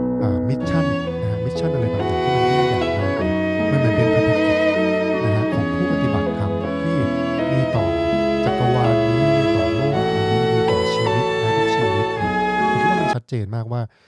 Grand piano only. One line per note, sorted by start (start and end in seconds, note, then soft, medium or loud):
0.00 0.65 B1 medium
0.00 0.65 B2 medium
0.00 0.19 B3 medium
0.00 0.20 D#4 soft
0.00 0.20 B4 medium
0.19 0.59 B3 soft
0.19 0.59 D#4 soft
0.19 0.59 B4 medium
0.63 3.16 E2 medium
1.07 1.82 B3 soft
1.55 1.96 E4 soft
1.55 1.96 G#4 soft
2.00 2.38 E4 soft
2.00 2.38 G#4 soft
2.42 3.05 B2 soft
2.81 3.16 E4 soft
2.81 3.16 G#4 soft
3.19 5.48 F#2 medium
3.59 4.20 A3 soft
3.97 4.32 D#4 soft
3.97 4.32 A4 soft
4.36 4.71 D#4 soft
4.36 4.71 A4 soft
4.76 5.37 F#3 soft
5.15 5.49 D#4 soft
5.15 5.49 A4 soft
5.52 7.71 E2 medium
5.90 6.49 G#3 soft
6.26 6.60 E4 soft
6.26 6.60 B4 soft
6.64 6.97 E4 soft
6.64 6.98 B4 soft
7.01 7.60 B2 soft
7.38 7.71 E4 soft
7.38 7.72 B4 soft
7.75 9.91 C#2 medium
8.12 8.69 G#3 soft
8.49 8.81 E4 soft
8.49 8.81 C#5 medium
8.85 9.17 E4 medium
8.85 9.17 C#5 medium
9.21 9.81 G#2 soft
9.58 9.92 E4 soft
9.58 9.92 C#5 medium
9.94 12.16 A1 medium
10.31 10.91 A3 soft
10.69 11.02 F#4 soft
10.69 11.03 C#5 soft
11.06 11.40 F#4 soft
11.06 11.40 C#5 soft
11.44 12.05 A2 soft
11.82 12.17 F#4 soft
11.82 12.17 C#5 soft
12.21 13.13 B1 medium
12.60 13.13 A3 soft
12.98 13.13 F#4 soft
12.98 13.13 D#5 medium